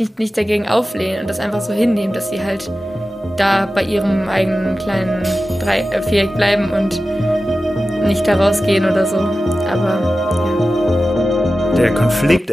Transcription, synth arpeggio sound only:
0.40 0.60 F2 medium
0.69 0.88 A#2 medium
0.97 1.17 F2 medium
1.25 1.52 F2 medium
1.54 1.65 A#2 medium
1.82 2.02 F2 medium
2.10 2.30 A#2 medium
2.39 2.58 F2 medium
2.67 2.94 F2 medium
2.95 3.07 A#2 medium
3.24 3.43 F2 medium
3.52 3.71 A#2 medium
3.80 4.00 F2 medium
4.09 4.35 F2 medium
4.37 4.49 A#2 medium
4.65 4.85 F2 medium
4.93 5.13 A#2 loud
5.21 5.41 F2 medium
5.50 5.77 F2 medium
5.78 5.90 A#2 medium
6.07 6.26 F2 medium
6.35 6.54 A#2 medium
6.63 6.83 F2 medium
6.91 7.18 F2 medium
7.20 7.31 A#2 medium
7.48 7.68 F2 medium
7.76 7.96 A#2 medium
8.05 8.24 F2 medium
8.33 8.60 F2 medium
8.61 8.81 G#2 medium
8.89 9.09 F2 medium
9.18 9.30 F2 medium
9.46 9.66 F2 medium
9.75 9.94 A#2 medium
10.03 10.22 F2 medium
10.31 10.58 F2 medium
10.59 10.71 A#2 medium
10.88 11.07 F2 loud
11.16 11.36 A#2 medium
11.44 11.64 F2 medium
11.72 11.99 F2 loud
12.01 12.13 A#2 medium
12.29 12.39 F2 medium

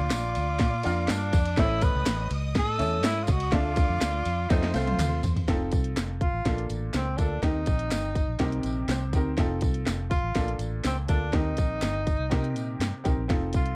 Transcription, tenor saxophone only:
0.00 1.10 F4 loud
1.11 1.60 D4 loud
1.59 1.85 E4 loud
1.83 2.29 B4 loud
2.58 3.02 A4 loud
3.05 3.25 E4 loud
3.23 3.32 F4 medium
3.31 3.53 F#4 loud
3.52 4.51 F4 loud
4.50 4.75 D#4 loud
4.74 5.23 F4 medium
6.22 6.67 F4 loud
6.95 7.18 C4 medium
7.17 7.42 D4 medium
7.43 8.85 D#4 loud
10.10 10.56 F4 loud
10.87 10.97 C4 medium
11.08 11.37 D4 medium
11.35 12.81 D#4 loud
13.56 13.75 F4 medium

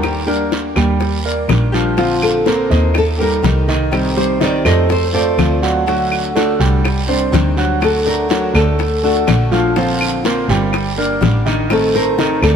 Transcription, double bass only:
0.00 0.69 D#2 medium
0.76 1.45 D#2 medium
1.48 2.64 A#1 medium
2.71 3.40 D#2 medium
3.43 4.59 C2 medium
4.65 5.34 F2 medium
5.37 6.53 D2 medium
6.59 7.29 C2 medium
7.33 8.48 D2 medium
8.54 9.23 D2 medium
9.27 10.43 A#1 medium
10.49 11.18 G1 medium
11.21 12.37 A1 medium
12.42 12.55 D2 medium

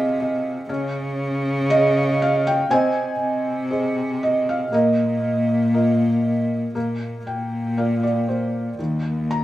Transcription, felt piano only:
0.00 0.65 C4 medium
0.00 0.66 G#4 soft
0.00 0.66 C5 soft
0.00 0.20 D#5 medium
0.00 0.71 F5 medium
0.00 0.71 G#5 medium
0.20 0.66 D#5 medium
0.69 2.67 C#4 medium
1.70 2.67 G#4 soft
1.70 2.68 C#5 soft
1.70 2.22 D#5 medium
1.70 2.21 F5 medium
2.22 2.47 F5 medium
2.47 2.72 G5 medium
2.71 4.68 C4 medium
2.71 3.69 C5 medium
2.71 3.69 D#5 medium
2.71 3.67 G#5 medium
3.71 4.69 G#4 soft
3.71 4.69 C5 soft
3.71 4.21 D#5 soft
4.23 4.48 D#5 medium
4.49 4.74 F5 medium
4.72 6.71 A#3 medium
4.72 5.73 A#4 medium
4.72 5.71 D#5 medium
5.74 6.72 F4 soft
5.74 6.72 A#4 soft
5.74 6.72 D#5 soft
6.75 8.75 A#3 medium
7.27 7.74 G5 medium
7.77 8.76 F4 soft
7.77 8.76 A#4 soft
7.77 8.02 D5 soft
7.77 8.01 F5 medium
8.03 8.27 D5 medium
8.29 8.76 C5 medium
8.79 9.44 D#3 medium
9.31 9.44 A#5 medium

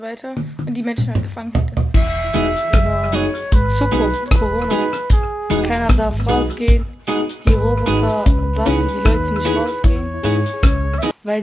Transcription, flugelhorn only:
1.97 3.17 E5 loud
3.15 3.56 C#5 medium
3.54 4.26 B4 loud
4.27 4.35 C#5 medium
4.33 5.11 B4 medium
5.12 5.86 G#4 medium
7.49 8.23 B4 medium
8.27 9.81 B4 medium
9.85 11.00 C#5 medium
10.98 11.04 E5 medium
11.03 11.11 D#5 medium

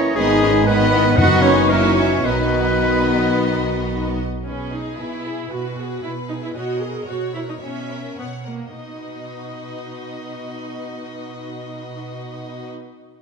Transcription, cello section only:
0.00 0.16 C#4 medium
0.17 0.67 G#3 medium
0.67 1.18 B3 loud
1.18 1.44 F#4 loud
1.44 1.70 C#4 medium
1.70 1.97 A#3 medium
1.97 2.25 C#4 medium
2.25 4.16 B3 medium
4.47 4.93 B2 soft
5.00 5.45 B2 soft
5.51 5.96 B2 soft
6.03 6.49 B2 soft
6.55 7.01 B2 soft
7.07 7.54 B2 soft
7.61 8.11 B2 soft
8.18 8.70 B2 soft
8.77 12.70 B2 soft

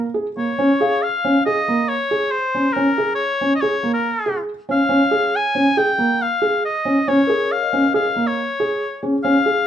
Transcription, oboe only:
0.00 0.17 A#4 medium
0.38 1.04 C#5 medium
1.02 1.45 F5 medium
1.46 1.90 D#5 medium
1.88 2.33 C#5 medium
2.31 2.74 C5 medium
2.73 3.14 A#4 medium
3.15 3.51 C#5 medium
3.55 3.62 D#5 medium
3.61 3.93 C#5 medium
3.94 4.39 A#4 medium
4.71 5.37 F5 medium
5.36 5.79 G#5 loud
5.78 6.23 G5 loud
6.22 6.64 F5 medium
6.65 7.09 D#5 medium
7.08 7.53 C#5 medium
7.52 7.94 F5 medium
7.95 8.28 F5 medium
8.27 9.03 C#5 medium
9.24 9.66 F5 medium

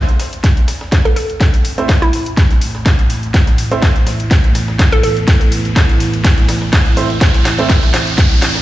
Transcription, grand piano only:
1.78 1.86 A3 medium
1.78 1.86 C4 medium
1.78 1.86 E4 medium
1.78 1.86 C5 medium
3.71 3.79 A3 medium
3.71 3.79 C4 medium
3.71 3.79 E4 medium
3.71 3.79 C5 loud
6.97 7.06 A3 medium
6.97 7.06 C4 medium
6.97 7.06 E4 medium
6.97 7.06 C5 medium
7.59 7.66 A3 medium
7.59 7.66 C4 medium
7.59 7.66 E4 medium
7.59 7.66 C5 loud

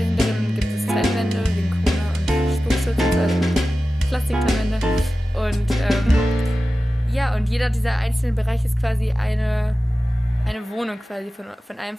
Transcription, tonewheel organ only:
0.00 0.18 F2 medium
0.19 0.60 A2 medium
0.61 1.01 G#2 medium
1.03 1.43 G2 medium
1.45 1.85 F2 medium
1.86 2.27 D#2 medium
2.28 2.69 D2 medium
2.70 3.11 C2 medium
3.12 3.55 F2 medium
3.56 4.00 D2 medium
4.01 4.47 C#2 medium
4.48 4.97 G#1 medium
4.99 5.50 F1 medium
5.52 6.08 A1 medium
6.09 10.51 A#1 medium

